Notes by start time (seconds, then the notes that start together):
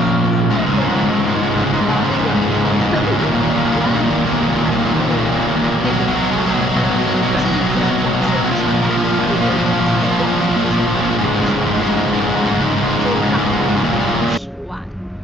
Already playing: A#2 F3 A#3 C#4 F4 A#4
0.50 C#2 G#2
0.58 C#2 G#2
0.65 C#2 G#2
0.73 C#2 G#2
0.81 C#2 G#2
0.88 C#2 G#2
0.96 C#2 G#2
1.04 C#2 G#2
1.12 C#2 G#2
1.19 C#2 G#2
1.26 C#2 G#2
1.34 C#2 G#2
1.41 C#2 G#2
1.50 C#2 G#2
1.57 C#2 G#2
1.65 C#2 G#2
1.73 C#2 G#2
1.81 C#2 G#2
1.88 C#2 G#2
1.96 C#2 G#2
2.03 C#2 G#2
2.11 C#2 G#2
2.18 C#2 G#2
2.27 C#2 G#2
2.34 C#2 G#2
2.42 C#2 G#2
2.49 C#2 G#2
2.57 C#2 G#2
2.65 C#2 G#2
2.72 C#2 G#2
2.80 C#2 G#2
2.88 C#2 G#2
2.95 C#2 G#2
3.03 C#2 G#2
3.10 C#2 G#2
3.18 D#2 A#2
3.26 D#2 A#2
3.33 D#2 A#2
3.41 D#2 A#2
3.49 D#2 A#2
3.56 D#2 A#2
3.64 D#2 A#2
3.71 D#2 A#2
3.80 D#2 A#2
3.87 D#2 A#2
3.94 D#2 A#2
4.01 D#2 A#2
4.09 D#2 A#2
4.17 D#2 A#2
4.24 D#2 A#2
4.33 D#2 A#2
4.40 D#2 A#2
4.48 D#2 A#2
4.55 D#2 A#2
4.63 D#2 A#2
4.71 D#2 A#2
4.78 D#2 A#2
4.86 D#2 A#2
4.93 D#2 A#2
5.01 D#2 A#2
5.08 D#2 A#2
5.16 D#2 A#2
5.24 D#2 A#2
5.32 D#2 A#2
5.39 D#2 A#2
5.47 D#2 A#2
5.55 D#2 A#2
5.62 D#2 A#2
5.70 D#2 A#2
5.78 D#2 A#2
5.84 B2 F#3
5.92 B2 F#3
5.99 B2 F#3
6.07 B2 F#3
6.15 B2 F#3
6.22 B2 F#3
6.30 B2 F#3
6.37 B2 F#3
6.45 B2 F#3
6.52 B2 F#3
6.61 B2 F#3
6.68 B2 F#3
6.75 B2 F#3
6.84 B2 F#3
6.90 B2 F#3
6.98 B2 F#3
7.06 B2 F#3
7.13 B2 F#3
7.22 B2 F#3
7.28 B2 F#3
7.36 B2 F#3
7.45 B2 F#3
7.51 B2 F#3
7.59 B2 F#3
7.67 B2 F#3
7.75 B2 F#3
7.82 B2 F#3
7.90 B2 F#3
7.98 B2 F#3
8.05 B2 F#3
8.13 B2 F#3
8.21 B2 F#3
8.28 B2 F#3
8.35 B2 F#3
8.42 B2 F#3
8.51 A#2 F3
8.59 A#2 F3
8.66 A#2 F3
8.74 A#2 F3
8.81 A#2 F3
8.89 A#2 F3
8.96 A#2 F3
9.04 A#2 F3
9.11 A#2 F3
9.18 A#2 F3
9.27 A#2 F3
9.34 A#2 F3
9.42 A#2 F3
9.50 A#2 F3
9.57 A#2 F3
9.66 A#2 F3
9.73 A#2 F3
9.80 A#2 F3
9.87 A#2 F3
9.95 A#2 F3
10.02 A#2 F3
10.11 A#2 F3
10.19 A#2 F3
10.26 A#2 F3
10.33 A#2 F3
10.40 A#2 F3
10.48 A#2 F3
10.56 A#2 F3
10.64 A#2 F3
10.72 A#2 F3
10.78 A#2 F3
10.87 A#2 F3
10.94 A#2 F3
11.02 A#2 F3
11.09 A#2 F3
11.18 C#2 G#2
11.25 C#2 G#2
11.33 C#2 G#2
11.41 C#2 G#2
11.48 C#2 G#2
11.56 C#2 G#2
11.63 C#2 G#2
11.71 C#2 G#2
11.78 C#2 G#2
11.86 C#2 G#2
11.93 C#2 G#2
12.01 C#2
12.05 C#2 G#2
12.12 C#2 G#2
12.21 C#2 G#2
12.28 C#2 G#2
12.36 C#2 G#2
12.44 C#2 G#2
12.51 C#2 G#2
12.60 C#2 G#2
12.66 G#2
12.71 C#2
12.76 C#2 G#2
12.83 C#2 G#2
12.90 C#2 G#2
12.98 C#2 G#2
13.05 C#2 G#2
13.14 C#2 G#2
13.22 C#2 G#2
13.30 C#2 G#2
13.38 C#2 G#2
13.45 C#2 G#2
13.53 C#2 G#2
13.61 C#2 G#2
13.69 C#2 G#2
13.76 C#2 G#2
13.83 D#2 A#2
13.92 D#2 A#2
13.99 D#2 A#2
14.06 D#2 A#2
14.14 D#2 A#2
14.21 D#2 A#2
14.29 D#2 A#2